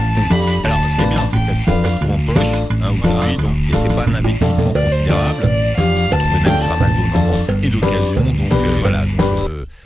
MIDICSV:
0, 0, Header, 1, 5, 480
1, 0, Start_track
1, 0, Tempo, 341880
1, 908, Time_signature, 4, 2, 24, 8
1, 13293, End_track
2, 0, Start_track
2, 0, Title_t, "Violin"
2, 0, Program_c, 0, 40
2, 0, Note_on_c, 0, 81, 88
2, 448, Note_on_c, 0, 83, 96
2, 469, Note_off_c, 0, 81, 0
2, 919, Note_off_c, 0, 83, 0
2, 931, Note_on_c, 0, 81, 103
2, 1368, Note_off_c, 0, 81, 0
2, 1646, Note_on_c, 0, 81, 88
2, 1751, Note_off_c, 0, 81, 0
2, 1889, Note_on_c, 0, 79, 80
2, 2327, Note_off_c, 0, 79, 0
2, 2353, Note_on_c, 0, 77, 79
2, 2688, Note_off_c, 0, 77, 0
2, 6679, Note_on_c, 0, 74, 90
2, 6909, Note_on_c, 0, 72, 85
2, 6930, Note_off_c, 0, 74, 0
2, 7153, Note_off_c, 0, 72, 0
2, 7159, Note_on_c, 0, 74, 83
2, 7604, Note_off_c, 0, 74, 0
2, 7635, Note_on_c, 0, 74, 94
2, 8081, Note_off_c, 0, 74, 0
2, 8106, Note_on_c, 0, 77, 99
2, 8592, Note_on_c, 0, 81, 108
2, 8613, Note_off_c, 0, 77, 0
2, 9073, Note_off_c, 0, 81, 0
2, 9092, Note_on_c, 0, 79, 106
2, 9307, Note_off_c, 0, 79, 0
2, 9321, Note_on_c, 0, 81, 94
2, 10221, Note_off_c, 0, 81, 0
2, 13293, End_track
3, 0, Start_track
3, 0, Title_t, "Upright piano"
3, 0, Program_c, 1, 0
3, 420, Note_on_c, 1, 62, 64
3, 426, Note_on_c, 1, 65, 53
3, 432, Note_on_c, 1, 67, 69
3, 760, Note_off_c, 1, 62, 0
3, 763, Note_off_c, 1, 65, 0
3, 767, Note_off_c, 1, 67, 0
3, 1379, Note_on_c, 1, 62, 75
3, 1387, Note_on_c, 1, 65, 62
3, 1393, Note_on_c, 1, 71, 77
3, 1721, Note_off_c, 1, 62, 0
3, 1725, Note_off_c, 1, 65, 0
3, 1728, Note_off_c, 1, 71, 0
3, 2346, Note_on_c, 1, 62, 67
3, 2352, Note_on_c, 1, 65, 56
3, 2360, Note_on_c, 1, 71, 73
3, 2685, Note_off_c, 1, 62, 0
3, 2688, Note_off_c, 1, 65, 0
3, 2692, Note_off_c, 1, 71, 0
3, 3311, Note_on_c, 1, 62, 86
3, 3321, Note_on_c, 1, 65, 76
3, 3326, Note_on_c, 1, 69, 85
3, 3648, Note_off_c, 1, 62, 0
3, 3653, Note_off_c, 1, 65, 0
3, 3656, Note_off_c, 1, 69, 0
3, 4273, Note_on_c, 1, 62, 81
3, 4277, Note_on_c, 1, 65, 74
3, 4280, Note_on_c, 1, 69, 81
3, 4610, Note_off_c, 1, 62, 0
3, 4612, Note_off_c, 1, 65, 0
3, 4614, Note_off_c, 1, 69, 0
3, 5236, Note_on_c, 1, 62, 80
3, 5243, Note_on_c, 1, 65, 74
3, 5245, Note_on_c, 1, 69, 94
3, 5572, Note_off_c, 1, 62, 0
3, 5575, Note_off_c, 1, 65, 0
3, 5576, Note_off_c, 1, 69, 0
3, 6188, Note_on_c, 1, 62, 75
3, 6196, Note_on_c, 1, 65, 68
3, 6197, Note_on_c, 1, 69, 85
3, 6528, Note_off_c, 1, 62, 0
3, 6532, Note_off_c, 1, 65, 0
3, 6533, Note_off_c, 1, 69, 0
3, 7151, Note_on_c, 1, 62, 72
3, 7159, Note_on_c, 1, 65, 63
3, 7168, Note_on_c, 1, 69, 74
3, 7489, Note_off_c, 1, 62, 0
3, 7494, Note_off_c, 1, 65, 0
3, 7498, Note_off_c, 1, 69, 0
3, 8110, Note_on_c, 1, 62, 62
3, 8116, Note_on_c, 1, 65, 62
3, 8124, Note_on_c, 1, 67, 72
3, 8449, Note_off_c, 1, 62, 0
3, 8452, Note_off_c, 1, 65, 0
3, 8456, Note_off_c, 1, 67, 0
3, 9075, Note_on_c, 1, 62, 68
3, 9080, Note_on_c, 1, 65, 63
3, 9083, Note_on_c, 1, 69, 84
3, 9411, Note_off_c, 1, 62, 0
3, 9413, Note_off_c, 1, 65, 0
3, 9415, Note_off_c, 1, 69, 0
3, 10022, Note_on_c, 1, 62, 81
3, 10029, Note_on_c, 1, 69, 91
3, 10030, Note_on_c, 1, 65, 73
3, 10364, Note_off_c, 1, 62, 0
3, 10367, Note_off_c, 1, 69, 0
3, 10368, Note_off_c, 1, 65, 0
3, 10975, Note_on_c, 1, 62, 88
3, 10981, Note_on_c, 1, 67, 71
3, 10989, Note_on_c, 1, 71, 92
3, 11319, Note_off_c, 1, 62, 0
3, 11323, Note_off_c, 1, 67, 0
3, 11326, Note_off_c, 1, 71, 0
3, 11934, Note_on_c, 1, 62, 75
3, 11941, Note_on_c, 1, 67, 75
3, 11947, Note_on_c, 1, 71, 92
3, 12278, Note_off_c, 1, 62, 0
3, 12282, Note_off_c, 1, 67, 0
3, 12284, Note_off_c, 1, 71, 0
3, 12889, Note_on_c, 1, 62, 85
3, 12897, Note_on_c, 1, 67, 73
3, 12903, Note_on_c, 1, 71, 94
3, 13235, Note_off_c, 1, 62, 0
3, 13239, Note_off_c, 1, 67, 0
3, 13242, Note_off_c, 1, 71, 0
3, 13293, End_track
4, 0, Start_track
4, 0, Title_t, "Fingered electric bass"
4, 0, Program_c, 2, 33
4, 0, Note_on_c, 2, 33, 89
4, 327, Note_off_c, 2, 33, 0
4, 422, Note_on_c, 2, 41, 98
4, 809, Note_off_c, 2, 41, 0
4, 899, Note_on_c, 2, 38, 82
4, 1386, Note_on_c, 2, 33, 82
4, 1407, Note_off_c, 2, 38, 0
4, 1772, Note_off_c, 2, 33, 0
4, 1862, Note_on_c, 2, 33, 88
4, 2250, Note_off_c, 2, 33, 0
4, 2341, Note_on_c, 2, 41, 90
4, 2730, Note_off_c, 2, 41, 0
4, 2823, Note_on_c, 2, 38, 92
4, 3308, Note_on_c, 2, 33, 82
4, 3329, Note_off_c, 2, 38, 0
4, 3694, Note_off_c, 2, 33, 0
4, 3790, Note_on_c, 2, 33, 89
4, 4176, Note_off_c, 2, 33, 0
4, 4270, Note_on_c, 2, 41, 90
4, 4656, Note_off_c, 2, 41, 0
4, 4749, Note_on_c, 2, 38, 89
4, 5231, Note_on_c, 2, 33, 82
4, 5252, Note_off_c, 2, 38, 0
4, 5617, Note_off_c, 2, 33, 0
4, 5713, Note_on_c, 2, 33, 100
4, 6098, Note_off_c, 2, 33, 0
4, 6191, Note_on_c, 2, 41, 89
4, 6577, Note_off_c, 2, 41, 0
4, 6669, Note_on_c, 2, 38, 98
4, 7440, Note_off_c, 2, 38, 0
4, 7630, Note_on_c, 2, 33, 88
4, 8016, Note_off_c, 2, 33, 0
4, 8107, Note_on_c, 2, 41, 87
4, 8494, Note_off_c, 2, 41, 0
4, 8590, Note_on_c, 2, 38, 94
4, 9359, Note_off_c, 2, 38, 0
4, 9552, Note_on_c, 2, 33, 93
4, 9937, Note_off_c, 2, 33, 0
4, 10029, Note_on_c, 2, 41, 81
4, 10414, Note_off_c, 2, 41, 0
4, 10506, Note_on_c, 2, 31, 92
4, 11276, Note_off_c, 2, 31, 0
4, 11467, Note_on_c, 2, 38, 94
4, 11852, Note_off_c, 2, 38, 0
4, 11946, Note_on_c, 2, 35, 89
4, 12331, Note_off_c, 2, 35, 0
4, 12423, Note_on_c, 2, 31, 93
4, 13193, Note_off_c, 2, 31, 0
4, 13293, End_track
5, 0, Start_track
5, 0, Title_t, "Drums"
5, 200, Note_on_c, 9, 63, 35
5, 341, Note_off_c, 9, 63, 0
5, 424, Note_on_c, 9, 73, 74
5, 427, Note_on_c, 9, 63, 72
5, 429, Note_on_c, 9, 65, 67
5, 429, Note_on_c, 9, 66, 65
5, 565, Note_off_c, 9, 73, 0
5, 567, Note_off_c, 9, 63, 0
5, 569, Note_off_c, 9, 65, 0
5, 569, Note_off_c, 9, 66, 0
5, 661, Note_on_c, 9, 73, 65
5, 666, Note_on_c, 9, 65, 67
5, 802, Note_off_c, 9, 73, 0
5, 807, Note_off_c, 9, 65, 0
5, 906, Note_on_c, 9, 63, 32
5, 908, Note_on_c, 9, 74, 63
5, 910, Note_on_c, 9, 65, 65
5, 1046, Note_off_c, 9, 63, 0
5, 1048, Note_off_c, 9, 74, 0
5, 1050, Note_off_c, 9, 65, 0
5, 1382, Note_on_c, 9, 63, 82
5, 1386, Note_on_c, 9, 73, 70
5, 1393, Note_on_c, 9, 65, 73
5, 1522, Note_off_c, 9, 63, 0
5, 1526, Note_off_c, 9, 73, 0
5, 1533, Note_off_c, 9, 65, 0
5, 1616, Note_on_c, 9, 63, 57
5, 1629, Note_on_c, 9, 73, 71
5, 1631, Note_on_c, 9, 65, 64
5, 1757, Note_off_c, 9, 63, 0
5, 1769, Note_off_c, 9, 73, 0
5, 1772, Note_off_c, 9, 65, 0
5, 1869, Note_on_c, 9, 65, 71
5, 1869, Note_on_c, 9, 74, 60
5, 2009, Note_off_c, 9, 74, 0
5, 2010, Note_off_c, 9, 65, 0
5, 2101, Note_on_c, 9, 63, 34
5, 2242, Note_off_c, 9, 63, 0
5, 2344, Note_on_c, 9, 73, 67
5, 2349, Note_on_c, 9, 63, 76
5, 2353, Note_on_c, 9, 65, 59
5, 2353, Note_on_c, 9, 66, 70
5, 2485, Note_off_c, 9, 73, 0
5, 2490, Note_off_c, 9, 63, 0
5, 2494, Note_off_c, 9, 65, 0
5, 2494, Note_off_c, 9, 66, 0
5, 2585, Note_on_c, 9, 73, 71
5, 2593, Note_on_c, 9, 65, 66
5, 2725, Note_off_c, 9, 73, 0
5, 2733, Note_off_c, 9, 65, 0
5, 2826, Note_on_c, 9, 63, 32
5, 2827, Note_on_c, 9, 74, 67
5, 2834, Note_on_c, 9, 65, 70
5, 2967, Note_off_c, 9, 63, 0
5, 2968, Note_off_c, 9, 74, 0
5, 2974, Note_off_c, 9, 65, 0
5, 3306, Note_on_c, 9, 73, 71
5, 3311, Note_on_c, 9, 63, 92
5, 3317, Note_on_c, 9, 65, 77
5, 3447, Note_off_c, 9, 73, 0
5, 3452, Note_off_c, 9, 63, 0
5, 3457, Note_off_c, 9, 65, 0
5, 3548, Note_on_c, 9, 73, 68
5, 3559, Note_on_c, 9, 65, 63
5, 3689, Note_off_c, 9, 73, 0
5, 3699, Note_off_c, 9, 65, 0
5, 3790, Note_on_c, 9, 74, 62
5, 3797, Note_on_c, 9, 65, 70
5, 3931, Note_off_c, 9, 74, 0
5, 3938, Note_off_c, 9, 65, 0
5, 4031, Note_on_c, 9, 63, 35
5, 4172, Note_off_c, 9, 63, 0
5, 4266, Note_on_c, 9, 63, 75
5, 4271, Note_on_c, 9, 73, 62
5, 4273, Note_on_c, 9, 65, 62
5, 4407, Note_off_c, 9, 63, 0
5, 4411, Note_off_c, 9, 73, 0
5, 4414, Note_off_c, 9, 65, 0
5, 4514, Note_on_c, 9, 73, 71
5, 4518, Note_on_c, 9, 65, 67
5, 4655, Note_off_c, 9, 73, 0
5, 4658, Note_off_c, 9, 65, 0
5, 4755, Note_on_c, 9, 74, 62
5, 4756, Note_on_c, 9, 63, 31
5, 4759, Note_on_c, 9, 65, 68
5, 4896, Note_off_c, 9, 74, 0
5, 4897, Note_off_c, 9, 63, 0
5, 4900, Note_off_c, 9, 65, 0
5, 5231, Note_on_c, 9, 63, 70
5, 5232, Note_on_c, 9, 73, 68
5, 5234, Note_on_c, 9, 65, 75
5, 5371, Note_off_c, 9, 63, 0
5, 5373, Note_off_c, 9, 73, 0
5, 5374, Note_off_c, 9, 65, 0
5, 5468, Note_on_c, 9, 63, 70
5, 5468, Note_on_c, 9, 73, 66
5, 5477, Note_on_c, 9, 65, 60
5, 5608, Note_off_c, 9, 63, 0
5, 5609, Note_off_c, 9, 73, 0
5, 5617, Note_off_c, 9, 65, 0
5, 5710, Note_on_c, 9, 64, 71
5, 5713, Note_on_c, 9, 74, 66
5, 5719, Note_on_c, 9, 65, 59
5, 5850, Note_off_c, 9, 64, 0
5, 5853, Note_off_c, 9, 74, 0
5, 5859, Note_off_c, 9, 65, 0
5, 5958, Note_on_c, 9, 65, 70
5, 6098, Note_off_c, 9, 65, 0
5, 6189, Note_on_c, 9, 73, 64
5, 6190, Note_on_c, 9, 64, 65
5, 6200, Note_on_c, 9, 66, 95
5, 6330, Note_off_c, 9, 64, 0
5, 6330, Note_off_c, 9, 73, 0
5, 6341, Note_off_c, 9, 66, 0
5, 6428, Note_on_c, 9, 73, 65
5, 6432, Note_on_c, 9, 64, 85
5, 6437, Note_on_c, 9, 66, 87
5, 6568, Note_off_c, 9, 73, 0
5, 6572, Note_off_c, 9, 64, 0
5, 6577, Note_off_c, 9, 66, 0
5, 6668, Note_on_c, 9, 74, 73
5, 6669, Note_on_c, 9, 63, 34
5, 6673, Note_on_c, 9, 56, 107
5, 6809, Note_off_c, 9, 63, 0
5, 6809, Note_off_c, 9, 74, 0
5, 6814, Note_off_c, 9, 56, 0
5, 7150, Note_on_c, 9, 63, 85
5, 7154, Note_on_c, 9, 56, 74
5, 7154, Note_on_c, 9, 73, 69
5, 7291, Note_off_c, 9, 63, 0
5, 7294, Note_off_c, 9, 56, 0
5, 7295, Note_off_c, 9, 73, 0
5, 7395, Note_on_c, 9, 73, 65
5, 7536, Note_off_c, 9, 73, 0
5, 7629, Note_on_c, 9, 56, 79
5, 7636, Note_on_c, 9, 74, 65
5, 7642, Note_on_c, 9, 64, 75
5, 7769, Note_off_c, 9, 56, 0
5, 7776, Note_off_c, 9, 74, 0
5, 7782, Note_off_c, 9, 64, 0
5, 7887, Note_on_c, 9, 63, 35
5, 8028, Note_off_c, 9, 63, 0
5, 8110, Note_on_c, 9, 56, 70
5, 8115, Note_on_c, 9, 73, 72
5, 8123, Note_on_c, 9, 63, 74
5, 8251, Note_off_c, 9, 56, 0
5, 8255, Note_off_c, 9, 73, 0
5, 8264, Note_off_c, 9, 63, 0
5, 8359, Note_on_c, 9, 73, 70
5, 8499, Note_off_c, 9, 73, 0
5, 8592, Note_on_c, 9, 56, 103
5, 8602, Note_on_c, 9, 74, 72
5, 8608, Note_on_c, 9, 63, 30
5, 8732, Note_off_c, 9, 56, 0
5, 8742, Note_off_c, 9, 74, 0
5, 8748, Note_off_c, 9, 63, 0
5, 9074, Note_on_c, 9, 63, 99
5, 9076, Note_on_c, 9, 56, 70
5, 9078, Note_on_c, 9, 73, 64
5, 9215, Note_off_c, 9, 63, 0
5, 9217, Note_off_c, 9, 56, 0
5, 9218, Note_off_c, 9, 73, 0
5, 9318, Note_on_c, 9, 73, 63
5, 9459, Note_off_c, 9, 73, 0
5, 9550, Note_on_c, 9, 64, 79
5, 9556, Note_on_c, 9, 56, 81
5, 9562, Note_on_c, 9, 74, 67
5, 9691, Note_off_c, 9, 64, 0
5, 9697, Note_off_c, 9, 56, 0
5, 9703, Note_off_c, 9, 74, 0
5, 9796, Note_on_c, 9, 63, 35
5, 9936, Note_off_c, 9, 63, 0
5, 10030, Note_on_c, 9, 73, 71
5, 10033, Note_on_c, 9, 63, 75
5, 10038, Note_on_c, 9, 56, 61
5, 10038, Note_on_c, 9, 66, 64
5, 10171, Note_off_c, 9, 73, 0
5, 10173, Note_off_c, 9, 63, 0
5, 10178, Note_off_c, 9, 56, 0
5, 10178, Note_off_c, 9, 66, 0
5, 10277, Note_on_c, 9, 73, 74
5, 10417, Note_off_c, 9, 73, 0
5, 10510, Note_on_c, 9, 63, 29
5, 10511, Note_on_c, 9, 74, 68
5, 10512, Note_on_c, 9, 56, 106
5, 10650, Note_off_c, 9, 63, 0
5, 10652, Note_off_c, 9, 74, 0
5, 10653, Note_off_c, 9, 56, 0
5, 10987, Note_on_c, 9, 56, 73
5, 10990, Note_on_c, 9, 63, 84
5, 10990, Note_on_c, 9, 73, 72
5, 11127, Note_off_c, 9, 56, 0
5, 11131, Note_off_c, 9, 63, 0
5, 11131, Note_off_c, 9, 73, 0
5, 11230, Note_on_c, 9, 73, 71
5, 11370, Note_off_c, 9, 73, 0
5, 11466, Note_on_c, 9, 64, 76
5, 11468, Note_on_c, 9, 56, 90
5, 11469, Note_on_c, 9, 74, 65
5, 11607, Note_off_c, 9, 64, 0
5, 11608, Note_off_c, 9, 56, 0
5, 11610, Note_off_c, 9, 74, 0
5, 11708, Note_on_c, 9, 63, 37
5, 11849, Note_off_c, 9, 63, 0
5, 11942, Note_on_c, 9, 73, 72
5, 11945, Note_on_c, 9, 56, 64
5, 11950, Note_on_c, 9, 63, 79
5, 12082, Note_off_c, 9, 73, 0
5, 12085, Note_off_c, 9, 56, 0
5, 12091, Note_off_c, 9, 63, 0
5, 12181, Note_on_c, 9, 73, 70
5, 12322, Note_off_c, 9, 73, 0
5, 12416, Note_on_c, 9, 74, 68
5, 12427, Note_on_c, 9, 56, 112
5, 12433, Note_on_c, 9, 63, 32
5, 12557, Note_off_c, 9, 74, 0
5, 12567, Note_off_c, 9, 56, 0
5, 12573, Note_off_c, 9, 63, 0
5, 12903, Note_on_c, 9, 63, 87
5, 12906, Note_on_c, 9, 73, 72
5, 12907, Note_on_c, 9, 56, 74
5, 13043, Note_off_c, 9, 63, 0
5, 13046, Note_off_c, 9, 73, 0
5, 13047, Note_off_c, 9, 56, 0
5, 13138, Note_on_c, 9, 73, 72
5, 13278, Note_off_c, 9, 73, 0
5, 13293, End_track
0, 0, End_of_file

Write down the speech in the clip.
Hum. Alors, ce qui est bien, c'est que ça se, ça se trouve en poche hein, aujourd'hui, Voilà, voilà. donc c'est pas un investissement considérable. Vous le trouvez même sur Amazon en vente et d'occasion. Donc Oui, euh, voilà, donc euh,